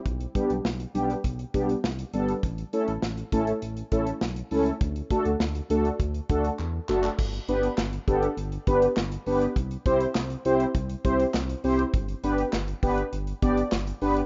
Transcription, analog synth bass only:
X:1
M:4/4
L:1/16
Q:1/4=101
K:G
V:1 name="Analog synth bass" clef=bass
B,,,2 z B,,, B,,,2 B,,,2 B,,,2 B,,,2 C,,2 G,,,2 | A,,,2 z A,,, A,,,2 A,,,2 A,,,2 A,,,2 B,,,2 ^C,,2 | D,,2 z D,, D,,2 D,,2 D,,2 D,,2 E,,2 F,,,2 | G,,,2 G,,,2 G,,,2 G,,,2 G,,,2 G,,,2 G,,,2 G,,,2 |
C,,2 C,,2 C,,2 C,,2 C,,2 C,,2 C,,2 C,,2 | G,,,2 G,,,2 G,,,2 G,,,2 G,,,2 G,,,2 G,,,2 G,,,2 |]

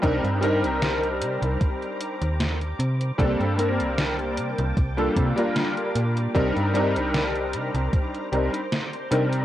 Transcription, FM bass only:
X:1
M:4/4
L:1/16
Q:"Swing 16ths" 1/4=76
K:Cdor
V:1 name="FM bass" clef=bass
C,, G,,2 C,,3 C, C,, z3 E,,3 C,2 | C,, G,,2 C,,3 C, C,, C,,2 C, z3 B,,2 | C,, G,,2 C,,3 C, C,, z2 C,, z3 C,2 |]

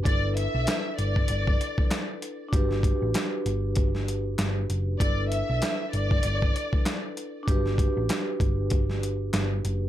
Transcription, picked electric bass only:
X:1
M:4/4
L:1/16
Q:"Swing 16ths" 1/4=97
K:G
V:1 name="Picked electric bass" clef=bass
G,,,3 B,,, z2 G,,,2 G,,,2 z6 | G,,,3 A,,, z2 G,,,6 G,,,2 F,,,2 | G,,,3 B,,, z2 G,,,2 G,,,2 z6 | G,,,3 A,,, z2 G,,,6 G,,,2 F,,,2 |]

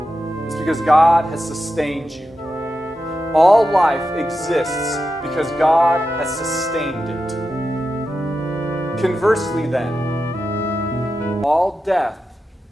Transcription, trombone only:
X:1
M:4/4
L:1/8
Q:1/4=105
K:Am
V:1 name="Trombone" clef=bass
E, D, C, D, E, E, D, C, | C,2 E,2 D, F, F, E, | D,2 C, D, C,2 E, E, | F, F, G, A, G, F,3 |
E,2 E,2 ^G,2 G,2 |]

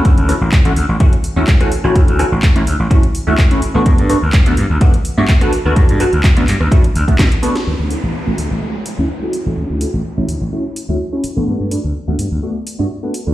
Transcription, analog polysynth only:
X:1
M:4/4
L:1/16
Q:1/4=126
K:D
V:1 name="Analog polysynth"
[A,CEF]2 [A,CEF] z2 [A,CEF] z2 [A,CEF] z2 [A,CEF] z [A,CEF] z [A,CEF]- | [A,CEF]2 [A,CEF] z2 [A,CEF] z2 [A,CEF] z2 [A,CEF] z [A,CEF] z [A,B,DF]- | [A,B,DF]2 [A,B,DF] z2 [A,B,DF] z2 [A,B,DF] z2 [A,B,DF] z [A,B,DF] z [A,B,DF]- | [A,B,DF]2 [A,B,DF] z2 [A,B,DF] z2 [A,B,DF] z2 [A,B,DF] z2 [A,B,DF] z |
z2 [A,CEF] z2 [A,CEF] z2 [A,CEF] z2 [A,CEF] z [A,CEF] z [A,CEF]- | [A,CEF]2 [A,CEF] z2 [A,CEF] z2 [A,CEF] z2 [A,CEF] z [A,CEF] z [A,B,DF]- | [A,B,DF]2 [A,B,DF] z2 [A,B,DF] z2 [A,B,DF] z2 [A,B,DF] z [A,B,DF] z [A,B,DF] |]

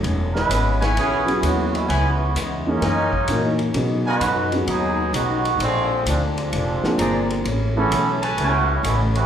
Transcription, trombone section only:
X:1
M:4/4
L:1/8
Q:"Swing" 1/4=130
K:E
V:1 name="Trombone section"
z [G,CEB]2 z [E,B,CG]2 [D,G,B,F] [G,B,CE] | [E,G,B,C]2 z [G,^A,CD]4 z | z [G,DFB]2 z [F,B,DG]2 [D,G,B,F]2 | [=D,^E,G,^B,]2 [E,G,B,=D] [E,G,B,D]4 z |
z [E,B,CA]2 z [E,B,CF]2 [G,B,CE] [E,B,^B,F] |]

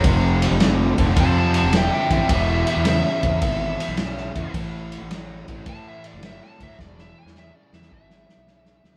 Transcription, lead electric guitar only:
X:1
M:4/4
L:1/8
Q:"Swing" 1/4=107
K:Ephr
V:1 name="Lead electric guitar"
z4 (3[ca] [ca] [ca] (3[eg] [eg] [eg] | (3[Ge] [Ge] [Ge] e6 | z4 (3a e d (3e a e | (3d e ^g (3e d e e4 |]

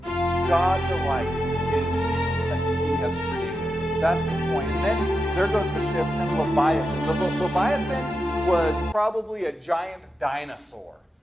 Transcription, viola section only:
X:1
M:12/8
L:1/16
Q:3/8=54
K:F
V:1 name="Viola section"
F2 G4 A4 B2 A4 B G A4 G2 | F2 G4 F3 D E2 D4 G2 F6 |]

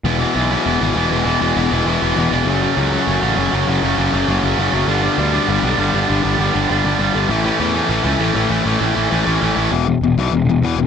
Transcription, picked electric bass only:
X:1
M:4/4
L:1/8
Q:1/4=199
K:Edor
V:1 name="Picked electric bass" clef=bass
E,,,2 B,,,2 E,,, ^G,,, E,,, E,,, | E,,, E,,, E,,, E,,, E,,, E,,, E,,, E,,, | F,,,2 C,,2 F,,, A,,, F,,, F,,, | F,,, F,,, F,,, F,,, F,,, F,,, F,,, F,,, |
G,,,2 D,,2 G,,, B,,, G,,, G,,, | G,,, G,,, G,,, G,,, G,,, G,,, G,,, G,,, | A,,,2 E,,2 A,,, C,, A,,, A,,, | A,,, A,,, A,,, A,,, A,,, A,,, A,,, A,,, |
E,,,2 E,,, B,,, E,,, E,,, E,, E,,, |]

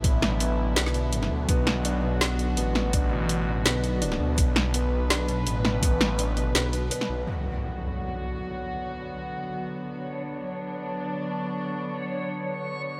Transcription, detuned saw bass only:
X:1
M:4/4
L:1/8
Q:"Swing 16ths" 1/4=166
K:Bm
V:1 name="Detuned saw bass" clef=bass
A,,,4 B,,,3 D,, | B,,,6 A,,,2- | A,,,4 B,,,3 D,, | B,,,6 A,,,2- |
A,,,4 B,,,2 z B,,, | z8 | z8 | z8 |
z8 |]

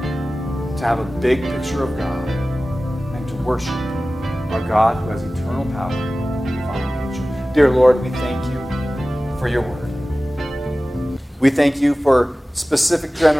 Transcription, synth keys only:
X:1
M:4/4
L:1/8
Q:"Swing 16ths" 1/4=107
K:Ddor
V:1 name="Synth keys"
[CFAd]4 z [CFAd]2 [CFAd] | [CEBd]4 z [CEBd]2 [CEBd] | [F,CAe]4 z [F,CAe]2 [CFAe] | [CGBe]4 z [CGBe]2 [CGBe] |
[CFAd]4 z [CFAd]3 |]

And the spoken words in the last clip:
to have a big picture of God and to worship our God who has eternal power and divine nature. Dear Lord, we thank you for your word. We thank you for specific